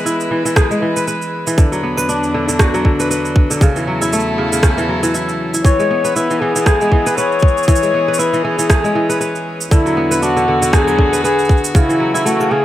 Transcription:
Already playing: kora E3 G#3 B3 B4, string quartet G#3 E4 B4
0.06 kora E4, cabasa
0.20 cabasa
0.31 kora E3
0.45 kora E3, cabasa
0.56 kora G#4, kick, cross-stick, cabasa
0.71 kora G#3, cabasa
0.82 kora E3
0.96 kora B4, cabasa
1.08 kora B4, cabasa
1.22 cabasa
1.47 kora E3, cabasa
1.58 string quartet E2 F#3 D4, kora D3, kick, cabasa
1.72 kora F#3, cabasa
1.83 kora B3
1.97 kora B4, cabasa
2.09 kora D4, cabasa
2.23 cabasa
2.34 kora D3
2.48 kora D3, cabasa
2.59 kora F#4, kick, cross-stick, cabasa
2.74 kora F#3, cabasa
2.85 kora D3, kick
3.00 kora B4, cabasa
3.11 kora B4, cabasa
3.25 cabasa
3.36 kick
3.51 kora D3, cabasa
3.61 string quartet E2 E4 A4, kora C#3, kick, cabasa
3.76 kora E3, cabasa
3.87 kora F#3
4.01 kora E4, cabasa
4.13 kora A3, cabasa
4.38 kora C#3
4.52 kora C#3, cabasa
4.63 kora C#4, kick, cross-stick, cabasa
4.78 kora E3, cabasa
4.89 kora F#3
5.03 kora E3, cabasa
5.14 kora E4, cabasa
5.29 cabasa
5.54 kora E4, cabasa
5.65 string quartet E3 B3 G#4, kora E3, flugelhorn C#5, kick, cabasa
5.79 kora G#3, cabasa
5.90 kora B3
6.05 kora B4, cabasa
6.15 kora E4, flugelhorn B4, cabasa
6.30 kora E3, cabasa
6.41 kora E3, flugelhorn G#4
6.56 kora E3, cabasa
6.66 kora G#4, kick, cross-stick, cabasa
6.81 kora G#3, cabasa
6.92 kora E3, kick
7.06 kora B4, cabasa
7.17 kora B4, flugelhorn C#5, cabasa
7.32 cabasa
7.39 kick, cabasa
7.48 cabasa
7.57 cabasa
7.63 cabasa
7.68 kora E3, string quartet C#4, flugelhorn C#5, kick, cabasa
7.75 cabasa
7.83 kora G#3, cabasa
7.94 kora B3
8.08 kora B4
8.14 cabasa
8.18 kora E4, flugelhorn B4, cabasa
8.33 kora E3, cabasa
8.44 kora E3, flugelhorn G#4
8.59 kora E3, cabasa
8.70 kora G#4, kick, cross-stick, cabasa
8.84 kora G#3, cabasa
8.95 kora E3
9.10 kora B4, cabasa
9.21 kora B4, cabasa
9.35 cabasa
9.61 cabasa
9.71 string quartet E2 D3 B3 F#4, kora D3, flugelhorn E4, kick, cabasa
9.86 kora F#3, cabasa
9.97 kora B3
10.11 kora B4, cabasa
10.22 kora D4, flugelhorn F#4, cabasa
10.37 kora D3, cabasa
10.48 kora D3
10.62 kora D3, cabasa
10.73 kora F#4, flugelhorn G#4, kick, cross-stick, cabasa
10.87 kora F#3, cabasa
10.98 kora D3, kick
11.13 kora B4, cabasa
11.24 flugelhorn G#4, kora B4, cabasa
11.39 cabasa
11.45 cabasa
11.49 kick, cabasa
11.57 cabasa
11.64 cabasa
11.74 kora C#3, string quartet E3 A3, flugelhorn E4, kick, cabasa
11.89 kora E3, cabasa
12.00 kora F#3
12.14 kora E4, cabasa
12.25 kora A3, flugelhorn F#4, cabasa
12.40 kora C#3, cabasa
12.51 kora C#3, flugelhorn G#4

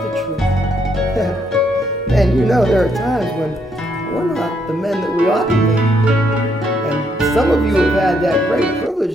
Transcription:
Already playing: nylon-string guitar E4 A4 C#5
0.13 nylon-string guitar C#5
0.38 upright bass F#1, nylon-string guitar F#3 F#5
0.51 nylon-string guitar F#5
0.56 nylon-string guitar F#5
0.64 nylon-string guitar F#5
0.71 nylon-string guitar F#5
0.78 nylon-string guitar F#5
0.85 nylon-string guitar F#5
0.94 nylon-string guitar F#4 A#4 C#5 E5
1.25 nylon-string guitar D#5
1.51 nylon-string guitar F#4 A#4 C#5
1.82 nylon-string guitar A#4
2.07 upright bass B1, nylon-string guitar B3
2.38 nylon-string guitar F#4
2.58 nylon-string guitar B4
2.65 nylon-string guitar F#4 A4 B4 D#5
2.95 nylon-string guitar G#4
3.21 nylon-string guitar F#4 B4 D#5
3.72 nylon-string guitar F#4
3.77 nylon-string guitar E3 E4
4.35 nylon-string guitar E4 G#4 B4
4.93 nylon-string guitar E4 G#4 B4
5.19 mandolin A3, nylon-string guitar F#4
5.48 upright bass A1, mandolin A3, nylon-string guitar A3 E4
5.74 mandolin B3, nylon-string guitar G#4
6.04 mandolin C#4, nylon-string guitar A4
6.08 nylon-string guitar E4 A4 C#5
6.32 nylon-string guitar G#4
6.36 mandolin B3
6.62 mandolin A3, nylon-string guitar E4 F#4 A4 C#5
6.88 mandolin B3, nylon-string guitar G#4
7.19 upright bass D2, nylon-string guitar D3 A4, mandolin D4
7.74 nylon-string guitar D4 E4 D5, mandolin F#4
7.78 nylon-string guitar F#4
8.31 nylon-string guitar D4 E4 C#5, mandolin E4
8.35 nylon-string guitar F#4
8.58 mandolin F#4, nylon-string guitar D5

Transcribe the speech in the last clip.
the truth? man, you know there are times when we're not the men that we ought to be. And some of you have had that great privilege